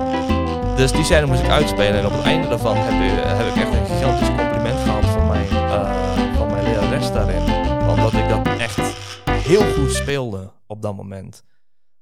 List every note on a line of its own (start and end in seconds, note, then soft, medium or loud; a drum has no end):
0.00 0.23 E2 medium
0.00 0.47 C4 medium
0.13 0.19 E4 medium
0.13 0.19 G4 soft
0.13 0.20 B4 medium
0.29 0.56 E2 medium
0.29 0.52 E4 medium
0.29 0.53 G4 medium
0.29 0.53 C5 medium
0.29 high conga medium
0.29 short guiro medium
0.46 1.10 B3 medium
0.46 short guiro medium
0.62 1.01 G1 medium
0.62 high conga soft
0.62 long guiro medium
0.94 1.12 D4 medium
0.94 1.12 G4 medium
0.94 1.12 B4 loud
0.94 high conga medium
0.94 short guiro medium
1.11 1.18 D2 medium
1.11 1.18 G3 medium
1.11 short guiro medium
1.27 1.54 B1 medium
1.27 1.43 F3 medium
1.27 high conga soft
1.27 long guiro medium
1.43 1.59 F3 medium
1.43 1.49 D4 medium
1.43 1.50 G4 medium
1.43 1.50 B4 medium
1.60 1.86 G1 medium
1.60 1.76 G3 medium
1.60 1.83 D4 medium
1.60 1.84 G4 medium
1.60 1.84 B4 medium
1.60 high conga medium
1.60 short guiro medium
1.77 2.07 G3 medium
1.77 short guiro medium
1.93 2.32 F1 medium
1.93 high conga soft
1.93 long guiro medium
2.10 2.25 D4 medium
2.26 2.43 C4 medium
2.26 2.44 C4 medium
2.26 2.43 F4 medium
2.26 2.43 A4 medium
2.26 high conga medium
2.26 short guiro medium
2.42 2.49 C2 medium
2.42 2.59 D4 medium
2.42 short guiro medium
2.58 2.84 A1 medium
2.58 3.09 C4 medium
2.58 high conga soft
2.58 long guiro medium
2.75 2.80 C4 medium
2.75 2.81 F4 medium
2.75 2.81 A4 medium
2.90 3.17 F1 medium
2.90 3.13 C4 medium
2.90 3.14 F4 medium
2.90 3.14 A4 medium
2.90 high conga medium
2.90 short guiro medium
3.07 3.56 B3 medium
3.07 short guiro medium
3.23 3.63 G1 medium
3.23 high conga soft
3.23 long guiro medium
3.56 3.74 A3 medium
3.56 3.73 B3 medium
3.56 3.73 D4 medium
3.56 3.74 G4 medium
3.56 high conga medium
3.56 short guiro medium
3.72 3.79 D2 medium
3.72 3.89 G3 medium
3.72 short guiro medium
3.89 4.15 B1 medium
3.89 4.04 F3 medium
3.89 high conga soft
3.89 long guiro medium
4.05 4.11 B3 medium
4.05 4.11 D4 medium
4.05 4.21 F4 medium
4.05 4.11 G4 medium
4.21 4.48 B1 medium
4.21 4.44 B3 medium
4.21 4.45 D4 medium
4.21 4.29 E4 loud
4.21 4.45 G4 medium
4.21 high conga medium
4.21 short guiro medium
4.38 4.72 D4 loud
4.38 short guiro medium
4.53 4.93 C2 medium
4.53 high conga soft
4.53 long guiro medium
4.70 4.87 C4 medium
4.86 5.04 C4 medium
4.86 5.03 C4 medium
4.86 5.04 E4 medium
4.86 5.04 G4 medium
4.86 high conga medium
4.86 short guiro medium
5.02 5.09 G2 medium
5.02 5.33 A3 medium
5.02 short guiro medium
5.18 5.45 E2 medium
5.18 high conga soft
5.18 long guiro medium
5.35 5.41 C4 medium
5.35 5.41 E4 medium
5.35 5.41 G4 medium
5.51 5.78 E2 medium
5.51 5.74 C4 medium
5.51 5.82 C4 loud
5.51 5.75 E4 medium
5.51 5.75 G4 medium
5.51 high conga medium
5.51 short guiro medium
5.68 short guiro medium
5.84 6.23 G1 medium
5.84 6.15 B3 medium
5.84 high conga soft
5.84 long guiro medium
6.16 6.34 B3 medium
6.16 6.25 B3 medium
6.16 6.35 D4 soft
6.16 6.35 G4 medium
6.16 high conga medium
6.16 short guiro medium
6.34 6.40 D2 medium
6.34 6.86 D4 medium
6.34 short guiro medium
6.49 6.76 B1 medium
6.49 high conga soft
6.49 long guiro medium
6.66 6.72 B3 medium
6.66 6.72 D4 soft
6.66 6.72 G4 medium
6.82 7.08 B1 medium
6.82 7.00 G3 medium
6.82 7.05 B3 medium
6.82 7.06 D4 medium
6.82 7.06 G4 medium
6.82 high conga medium
6.82 short guiro medium
6.99 7.30 G3 medium
6.99 short guiro medium
7.15 7.54 F1 medium
7.15 high conga soft
7.15 long guiro medium
7.33 7.48 D4 medium
7.47 7.65 C4 medium
7.47 7.64 C4 medium
7.47 7.65 F4 medium
7.47 7.66 A4 medium
7.47 high conga medium
7.47 short guiro medium
7.64 7.71 C2 medium
7.64 7.96 D4 loud
7.64 short guiro medium
7.81 8.07 A1 medium
7.81 high conga soft
7.81 long guiro medium
7.97 8.03 C4 medium
7.97 8.05 D4 medium
7.97 8.03 F4 medium
7.97 8.03 A4 medium
8.13 8.40 A1 medium
8.13 8.37 C4 medium
8.13 8.45 C4 medium
8.13 8.37 F4 medium
8.13 8.37 A4 medium
8.13 high conga medium
8.13 short guiro medium
8.29 short guiro medium
8.45 8.59 G1 medium
8.45 8.54 B3 medium
8.45 8.56 D4 medium
8.45 8.56 F4 medium
8.45 8.56 G4 medium
8.45 low conga medium
8.45 long guiro medium
8.78 8.91 G1 medium
8.78 8.87 B3 medium
8.78 8.89 D4 medium
8.78 8.89 F4 loud
8.78 8.89 G4 medium
8.78 low conga medium
8.78 long guiro loud
9.27 9.40 G1 medium
9.27 9.35 B3 medium
9.27 9.38 D4 medium
9.27 9.38 F4 medium
9.27 9.38 G4 medium
9.27 low conga medium
9.27 long guiro loud
9.46 9.60 G4 medium
9.60 9.73 G1 medium
9.60 9.68 B3 medium
9.60 9.71 D4 medium
9.60 9.71 F4 medium
9.60 9.71 G4 medium
9.60 9.91 G4 loud
9.60 low conga medium
9.60 long guiro loud
9.76 10.03 C2 medium
9.76 high conga soft
9.76 long guiro medium
9.95 10.02 D5 medium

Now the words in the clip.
Dus die scène moest ik uitspelen. En op het einde daarvan heb, heb ik echt een gigantisch compliment gehad van mijn, uh, van mijn lerares daarin. Van dat ik dat echt heel goed speelde op dat moment.